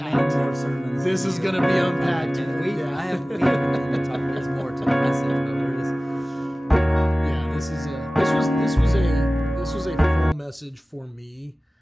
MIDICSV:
0, 0, Header, 1, 4, 480
1, 0, Start_track
1, 0, Tempo, 821918
1, 85, Time_signature, 4, 2, 24, 8
1, 6027, End_track
2, 0, Start_track
2, 0, Title_t, "Ambient pad"
2, 0, Program_c, 0, 92
2, 3923, Note_on_c, 0, 61, 90
2, 3923, Note_on_c, 0, 73, 82
2, 6027, Note_off_c, 0, 61, 0
2, 6027, Note_off_c, 0, 73, 0
2, 6027, End_track
3, 0, Start_track
3, 0, Title_t, "Felt piano"
3, 0, Program_c, 1, 0
3, 75, Note_on_c, 1, 49, 76
3, 86, Note_on_c, 1, 59, 69
3, 94, Note_on_c, 1, 65, 70
3, 107, Note_on_c, 1, 73, 83
3, 209, Control_c, 1, 64, 127
3, 897, Note_off_c, 1, 49, 0
3, 903, Note_off_c, 1, 59, 0
3, 907, Note_off_c, 1, 65, 0
3, 914, Note_off_c, 1, 73, 0
3, 925, Note_on_c, 1, 49, 77
3, 935, Note_on_c, 1, 59, 70
3, 944, Note_on_c, 1, 65, 79
3, 953, Note_on_c, 1, 73, 96
3, 1974, Note_off_c, 1, 49, 0
3, 1979, Note_off_c, 1, 59, 0
3, 1984, Note_off_c, 1, 65, 0
3, 1988, Note_off_c, 1, 73, 0
3, 1994, Note_on_c, 1, 49, 80
3, 2003, Note_on_c, 1, 59, 76
3, 2015, Note_on_c, 1, 65, 72
3, 2022, Note_on_c, 1, 73, 92
3, 2817, Note_off_c, 1, 49, 0
3, 2821, Note_off_c, 1, 59, 0
3, 2827, Note_off_c, 1, 65, 0
3, 2831, Note_off_c, 1, 73, 0
3, 2841, Note_on_c, 1, 49, 85
3, 2851, Note_on_c, 1, 59, 78
3, 2860, Note_on_c, 1, 65, 73
3, 2867, Note_on_c, 1, 73, 91
3, 3892, Note_off_c, 1, 49, 0
3, 3897, Note_off_c, 1, 59, 0
3, 3901, Note_off_c, 1, 65, 0
3, 3905, Note_off_c, 1, 73, 0
3, 3915, Note_on_c, 1, 51, 82
3, 3928, Note_on_c, 1, 58, 80
3, 3933, Control_c, 1, 64, 0
3, 3936, Note_on_c, 1, 66, 76
3, 3948, Note_on_c, 1, 73, 91
3, 4047, Control_c, 1, 64, 127
3, 4737, Note_off_c, 1, 51, 0
3, 4744, Note_off_c, 1, 58, 0
3, 4748, Note_off_c, 1, 66, 0
3, 4754, Note_off_c, 1, 73, 0
3, 4764, Note_on_c, 1, 51, 92
3, 4773, Note_on_c, 1, 58, 81
3, 4782, Note_on_c, 1, 66, 75
3, 4790, Note_on_c, 1, 73, 98
3, 5813, Note_off_c, 1, 51, 0
3, 5818, Note_off_c, 1, 58, 0
3, 5822, Note_off_c, 1, 66, 0
3, 5827, Note_off_c, 1, 73, 0
3, 5833, Note_on_c, 1, 51, 83
3, 5844, Note_on_c, 1, 58, 80
3, 5856, Note_on_c, 1, 66, 77
3, 5863, Note_on_c, 1, 73, 99
3, 6027, Note_off_c, 1, 51, 0
3, 6027, Note_off_c, 1, 58, 0
3, 6027, Note_off_c, 1, 66, 0
3, 6027, Note_off_c, 1, 73, 0
3, 6027, End_track
4, 0, Start_track
4, 0, Title_t, "Fingered electric bass"
4, 0, Program_c, 2, 33
4, 3918, Note_on_c, 2, 39, 83
4, 4883, Note_off_c, 2, 39, 0
4, 4883, Note_on_c, 2, 34, 76
4, 5097, Note_off_c, 2, 34, 0
4, 5121, Note_on_c, 2, 34, 79
4, 5821, Note_off_c, 2, 34, 0
4, 5837, Note_on_c, 2, 39, 93
4, 6027, Note_off_c, 2, 39, 0
4, 6027, End_track
0, 0, End_of_file